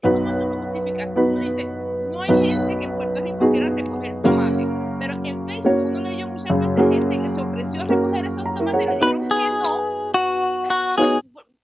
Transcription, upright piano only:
<<
  \new Staff \with { instrumentName = "Upright piano" } { \time 4/4 \key b \major \tempo 4 = 107 << { r1 | r1 | r1 | r2. ais''16 <e' ais'>16 <gis' cis'' fis''>16 <cis'' fis''>16~ |
<cis'' fis''>16 r2. r8. | } \\ { <b dis' fis' b'>4. r8 <b dis' fis' b'>4. r8 | <b dis' fis' b'>4. r8 <b dis' fis' gis'>4. <ais cis' fis' ais'>8~ | <ais cis' fis' ais'>4 r4 <ais cis' fis' cis''>4. r8 | <ais cis' fis' gis'>4. r8 <ais cis' fis' ais'>4. r8 |
<b dis' fis' b'>4. r2 <b dis' fis' cis''>8 | } >> }
  \new Staff \with { instrumentName = "Upright piano" } { \clef bass \time 4/4 \key b \major <b,, fis,>1 | <b,, fis,>2.~ <b,, fis,>8 <fis, cis>8~ | <fis, cis>2.~ <fis, cis>8 <fis, cis>8~ | <fis, cis>2.~ <fis, cis>8 r8 |
r1 | }
>>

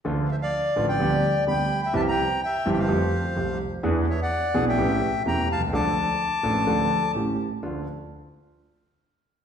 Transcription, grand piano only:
\new Staff \with { instrumentName = "Grand piano" } { \clef bass \time 4/4 \key d \minor \tempo 4 = 127 <d, d f a f'>8 r4 <a,, a, d f a f'>8 <d, d g b g'>8 r8 <d, d g b g'>8 r8 | <c, c e g c' g'>8 r4 <g,, g, e g c' g'>8 <f, f a c' g'>8 r8 <c, c f a c' g'>8 r8 | <e, e b d' gis'>8 r4 <b,, b, e b d' gis'>8 <a,, a, e a cis' g'>8 r8 <e,, e, e a cis' g'>8 r32 b,,32 c,32 cis,32 | <d, d f a d' a'>8 r4 <a,, a, f a d' a'>8 <d, d f a d' a'>8 r8 <a,, a, e a cis' g'>8 r8 |
<d, a d' f'>8 r2. r8 | }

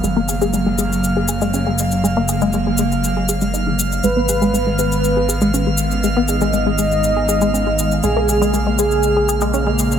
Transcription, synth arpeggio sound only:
\new Staff \with { instrumentName = "Synth arpeggio sound" } { \clef bass \time 4/4 \key gis \dorian \tempo 4 = 120 gis16 ais16 gis'16 gis16 gis16 gis16 gis16 r8 gis'16 gis'16 gis16 cis'16 gis16 r8 | gis16 ais16 gis'16 gis16 gis16 gis16 gis16 r8 gis'16 gis'16 gis16 dis'16 dis16 r8 | gis16 b16 gis'16 gis16 gis16 gis16 gis16 r8 gis'16 gis'16 gis16 cis'16 gis16 r8 | gis16 b16 gis'16 gis16 gis16 gis16 gis16 r8 gis'16 gis'16 gis16 cis'16 gis16 r8 |
gis16 ais16 gis'16 gis16 gis16 gis16 gis16 r8 gis'16 gis'16 gis16 cis'16 gis16 r8 | }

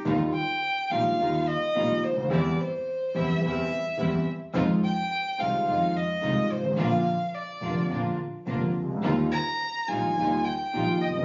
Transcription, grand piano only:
\new Staff \with { instrumentName = "Grand piano" } { \clef bass \time 4/4 \key ees \major \tempo 4 = 107 <ees, ees g bes f'>8 r4 <bes,, bes, ees g bes f'>8 <ees, ees g bes f'>8 r8 <bes,, bes, ees g bes f'>8 r32 des,32 d,32 ees,32 | <e, e g c' g'>8 r4 <e, e g c' g'>8 <e, e g c' g'>8 r8 <e, e g c' g'>8 r8 | <f, ees f aes c' f'>8 r4 <c, c ees aes c' f'>8 <f, ees f aes c' f'>8 r8 <c, c ees aes c' f'>8 r32 g,,32 aes,,32 a,,32 | <bes,, bes, d f bes f'>8 r4 <f,, f, d f bes f'>8 <bes,, bes, d f bes f'>8 r8 <f,, f, d f bes f'>8 r32 c,32 des,32 d,32 |
<ees, ees g bes f'>8 r4 <bes,, bes, ees g bes f'>8 <ees, ees g bes f'>8 r8 <bes,, bes, ees g bes f'>8 r32 f,,32 ges,,32 r32 | }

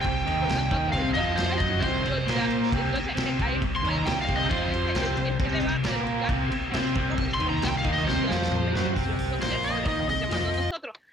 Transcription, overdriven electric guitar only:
\new Staff \with { instrumentName = "Overdriven electric guitar" } { \clef bass \time 4/4 \key c \minor \tempo 4 = 135 c8 <ees ees'>8 c8 <ees ees'>8 <c c'>8 <f f'>4 <fis fis'>8 | <c c'>8 c8 <bes bes'>4 <c c'>8 r8 <c' c''>8 <c c'>8 | c8 <ees ees'>8 c8 <c c'>8 <f f'>4 <c c'>8 c8 | <c c'>8 c8 <bes bes'>4 <c c'>8 r8 <c' c''>8 <c c'>8 |
c8 <ees ees'>8 c8 <ees ees'>8 <c c'>8 <f f'>4 <fis fis'>8 | <c c'>4 <bes, bes>4 <ees ees'>8 c8 <f f'>4 | }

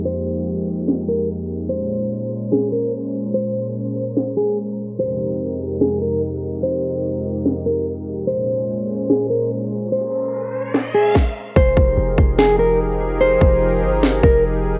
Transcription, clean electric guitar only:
\new Staff \with { instrumentName = "Clean electric guitar" } { \time 4/4 \key f \minor \tempo 4 = 146 c''2~ c''8 bes'8 r4 | c''2 aes'8 bes'8 r4 | c''2~ c''8 aes'8 r4 | c''2 aes'8 bes'8 r4 |
c''2~ c''8 bes'8 r4 | c''2 aes'8 bes'8 r4 | c''2~ c''8 aes'8 r4 | c''2 aes'8 bes'8 r4 |
c''2~ c''8 bes'8 r4 | }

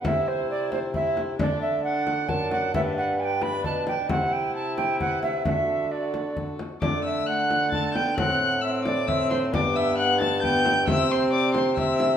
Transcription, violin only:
\new Staff \with { instrumentName = "Violin" } { \time 3/4 \key d \mixolydian \tempo 4 = 133 c''2 c''4 | a'4 a'4 a'4 | b'4 b'2 | c''2 b'4 |
a'4 a'4. r8 | d'''8 e'''8 fis'''4 a'''8 g'''8 | fis'''4 e'''8 d'''8 e'''8 c'''8 | d'''8 e'''8 fis'''8 a'''8 g'''4 |
e'''8 c'''8 d'''8 c'''8 e'''4 | }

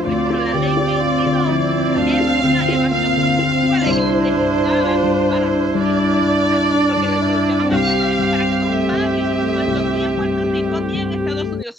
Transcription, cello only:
\new Staff \with { instrumentName = "Cello" } { \time 4/4 \key d \minor \tempo 4 = 63 f'8 g'8 f'8 e'8 d'8 c'8 bes8 c'8 | e'4 f'8 e'4. d'8 e'8 | c'2.~ c'8 r8 | }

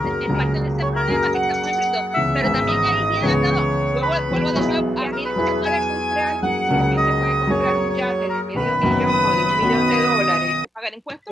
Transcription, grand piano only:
\new Staff \with { instrumentName = "Grand piano" } { \time 4/4 \key fis \mixolydian \tempo 4 = 113 <fis, fis ais cis' gis'>8 <cis, cis fis ais cis' gis'>4. <fis, fis ais cis' gis'>2 | <cis, cis e b cis' gis'>8 <gis,, gis, e b cis' gis'>4. <cis, cis e b cis' gis'>2 | <e, e fis b e' gis'>8 <b,, b, fis b e' gis'>4. <e, e fis b e' gis'>2 | <fis, fis ais cis' gis'>8 <cis, cis fis ais cis' gis'>4. <fis, fis ais cis' gis'>2 |
<b,, b, dis b cis' fis'>8 <fis,, fis, dis b cis' fis'>4. <b,, b, dis b cis' fis'>2 | }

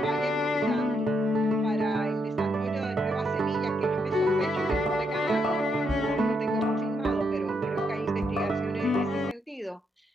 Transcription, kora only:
<<
  \new Staff \with { instrumentName = "Kora" } { \time 4/4 \key d \major \tempo 4 = 103 << { fis'16 r2. r8. | e''16 d''16 e''16 fis''16 e''16 d''16 b'16 a'16 b'16 cis''16 a'16 g'16 a'16 b'16 g'16 fis'16~ | fis'16 r2. r8. | r1 | } \\ { a'16 d'8. r16 d'8. r16 a'8. a'8. r16 | r1 | a'16 d'8 fis'8 d'8. r16 a'16 b'8 a'8. r16 | d''16 g'8 b'8 g'8. r16 d''16 e''8 d''8. r16 | } >> }
  \new Staff \with { instrumentName = "Kora" } { \clef bass \time 4/4 \key d \major d8 r8 a8 r16 d8 r16 a8 r16 d8 r16 | g,8 r8 d8 r16 g,8 r16 d8 r16 g,8 r16 | d8 r8 a8 r16 d8 r16 a8 r16 d8 r16 | g,8 r8 d8 r16 g,8 r16 d8 r16 g,8 r16 | }
>>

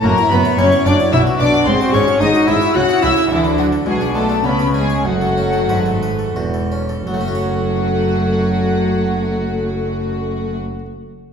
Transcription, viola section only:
\new Staff \with { instrumentName = "Viola section" } { \time 3/4 \key fis \minor \tempo 4 = 96 fis'16 e'16 fis'16 e'16 fis'16 e'16 fis'16 e'16 d'16 fis'16 d'16 fis'16 | gis'16 fis'16 gis'16 fis'16 gis'16 fis'16 gis'16 fis'16 cis'16 e'16 cis'16 e'16 | d'4 d'4 cis'4 | a2~ a8. r16 |
a2.~ | a2. | }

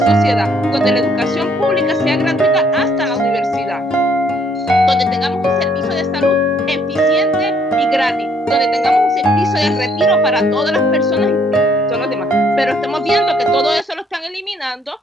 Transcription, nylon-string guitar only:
\new Staff \with { instrumentName = "Nylon-string guitar" } { \time 3/4 \key des \major \tempo 4 = 78 aes,16 ees'16 c16 ees'16 aes16 ees'16 ees16 ees'8 ees'16 c16 ees'16 | des8 des'8 aes8 des'8 f'8 des'8 | ges,8 bes8 des8 bes8 des'8 bes8 | ees8 ges'8 bes8 ges'8 bes'8 ges'8 |
aes,8 aes8 ees8 aes8 c'8 aes8 | des8 f'8 aes8 f'8 aes'8 f'8 | }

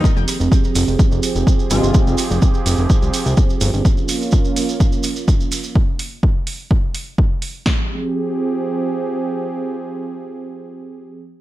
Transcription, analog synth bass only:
\new Staff \with { instrumentName = "Analog synth bass" } { \clef bass \time 4/4 \key f \minor \tempo 4 = 126 r16 f,,16 r16 f,,16 r8 f,,16 f,,16 r16 f,,16 r16 f,,16 r8 g,,16 g,,16 | r16 f,,16 r16 f,,16 r8 f,,16 f,,16 r16 c,16 r16 c,16 r8 g,,16 g,,16 | r1 | r1 |
r1 | r1 | }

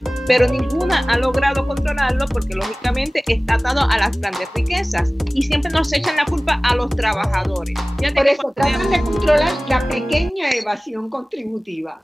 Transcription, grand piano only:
\new Staff \with { instrumentName = "Grand piano" } { \time 4/4 \key bes \dorian \tempo 4 = 140 <c' c''>4 <des' des''>8. <c' c''>4~ <c' c''>16 <des' des''>4 | r1 | r1 | r1 |
r1 | <bes bes'>4 <aes aes'>8. <c' c''>16 <des' des''>8 <c' c''>8 <bes bes'>8 r8 | }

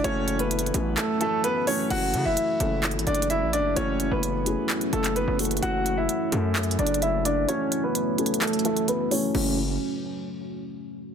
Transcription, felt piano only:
\new Staff \with { instrumentName = "Felt piano" } { \time 4/4 \key fis \minor \tempo 4 = 129 <e a cis' fis' a'>4 r8 <e a cis' fis' a'>4 <e a cis' fis' a'>4 <e a cis' fis' a'>8 | <e a cis' fis' a'>4 r8 <e a cis' fis' a'>4. r4 | <e a cis' fis' a'>4 r8 <e a cis' fis' gis'>4 <e a cis' fis' a'>4 <e a cis' fis' a'>8 | <e a cis' fis' a'>4 r8 <e a cis' fis' a'>4. r4 |
<e a cis' fis' a'>4 r8 <e a cis' fis' a'>4 <e a cis' fis' a'>4 <e a cis' fis' a'>8 | <e a cis' fis'>8 r2. r8 | }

